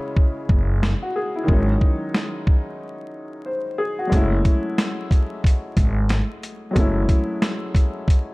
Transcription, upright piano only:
Already playing: C#3 E3 G#3 C#4 E4
1.03 F#4
1.16 G#4
1.36 E4
1.43 D#3 F#3
1.48 G#3 C#4
1.53 D#4
3.46 C5
3.78 G#4
3.99 F#4
4.07 F#3 G#3
4.12 A3 C#4
4.16 E4
6.71 F#3 G#3
6.75 A3 C#4
6.80 E4

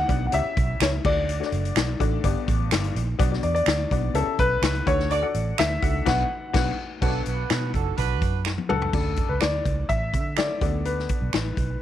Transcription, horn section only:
5.10 F#4 A4 D5
7.01 D4 F#4 A4
7.26 D4 F#4 B4
7.74 D4 F#4 A4
7.97 D4 F#4 B4

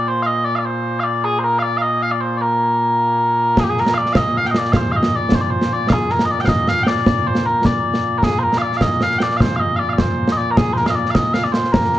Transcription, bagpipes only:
Already playing: A#2 A#3
0.08 C5
0.23 D#5 F5
0.45 D5
0.55 D5 F5
0.65 C5
1.00 D5 F5
1.24 G#4
1.39 C5
1.44 A#4
1.59 D5 F5
1.77 F5
1.82 D#5
2.02 F5
2.11 D5
2.21 C5
2.38 A#4 D5
3.60 G#4
3.64 G4
3.70 G#4
3.80 A#4
3.94 D5 F5
4.13 D#5 F5
4.37 F5
4.46 G5
4.50 D#5
4.58 D5
4.72 F5
4.77 C5
4.92 F5
4.96 D#5
5.16 D5
5.35 C5
5.41 D5
5.50 C5
5.73 D5
5.89 G#4 F5
6.11 A#4
6.25 D#5
6.31 D5
6.41 G5
6.45 D#5 F5
6.69 F5
6.83 G5
6.87 D5
7.27 C5
7.46 A#4
7.65 D5
8.18 A#4
8.24 G#4
8.39 C5
8.43 A#4
8.58 F5
8.62 D5
8.77 F5
8.82 D#5
9.03 F5
9.18 G5
9.22 D5
9.37 C5 F5
9.56 D#5 F5
9.76 D5 F5
9.89 D5 F5
9.98 C5
10.32 D#5
10.37 D5
10.51 A#4
10.57 G#4
10.73 A#4 C5
10.86 D#5 F5
10.95 D5
11.11 D#5 F5
11.34 F5
11.44 D5
11.52 C5
11.72 A#4

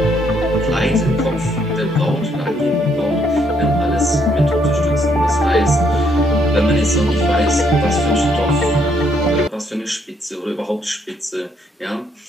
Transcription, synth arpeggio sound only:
0.03 A2
0.16 E3
0.29 A2
0.42 E4
0.54 A2
0.67 C3
0.80 A2
0.93 A3
1.06 C3
1.18 C4
1.31 E3
1.44 A2
1.57 A2
1.70 A3
1.83 G3
1.95 D3
2.08 D3
2.21 A3
2.34 D3
2.47 A4
2.59 D3
2.72 F3
2.85 D3
2.98 D4
3.11 F3
3.23 F4
3.36 D4
3.49 A4
3.62 D3
3.75 F3
3.88 D3
4.00 D4
4.13 D3
4.26 A3
4.38 D3
4.51 A4
4.64 D3
4.77 F3
4.90 D3
5.03 D4
5.16 F3
5.28 F4
5.41 D4
5.54 A4
5.67 D3
5.80 F3
5.93 D3
6.05 D4
6.18 D3
6.31 A3
6.44 D3
6.57 A4
6.70 D3
6.82 F3
6.95 D3
7.08 D4
7.21 F3
7.34 F4
7.46 D4
7.59 A4
7.72 D3
7.85 F3
7.97 D3
8.10 D4
8.23 D3
8.36 A3
8.49 D3
8.61 A4
8.74 D3
8.87 F3
9.00 D3
9.13 D4
9.26 F3
9.38 F4

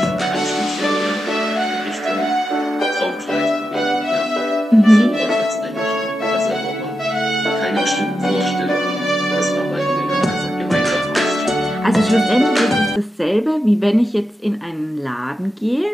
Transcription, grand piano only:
0.03 D4 B4 C#5
0.34 D4 F#4 A4
0.81 D4 F#4 A4
1.27 D4 F#4 A4
2.50 D4 F#4 A4
2.81 D4 G4 B4
3.28 D4 G4 B4
3.74 D4 G4 B4
4.36 D4 G4 B4
5.29 C#4 E4 A4
5.76 C#4 E4 A4
6.22 C#4 E4 A4
7.45 C#4 E4 A4
7.76 C#4 D4 B4
8.23 C#4 D4 B4
8.69 C#4 D4 B4
9.31 C#4 D4 B4
10.23 D4 F#4 A4
10.71 D4 F#4 A4
11.16 D4 F#4 A4
11.47 D4 F#4 A4
11.95 D4 F#4 A4
12.40 D4 F#4 A4
12.71 D4 G4 B4

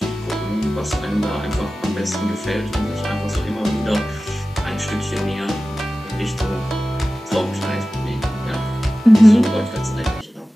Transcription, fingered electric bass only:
0.01 A1
0.61 D2
0.93 D2
1.83 F#2
2.44 G#1
2.74 G1
3.66 D2
4.27 G1
4.57 G1
5.50 D2
6.11 B1
6.41 C2
7.33 G2
7.94 C2
8.23 C2
9.15 G2
9.75 C2
10.07 A1

